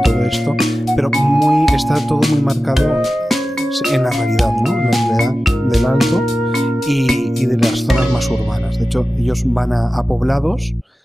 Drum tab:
CC |----------|----------|---------x|----------|
HH |xxxxxxxxxx|xxxxxxxxxx|xxxxxxxxx-|----------|
SD |-oo----oo-|-oo-oo--o-|-oo-----o-|----------|
BD |o-----o---|o-----o---|oo-------o|----------|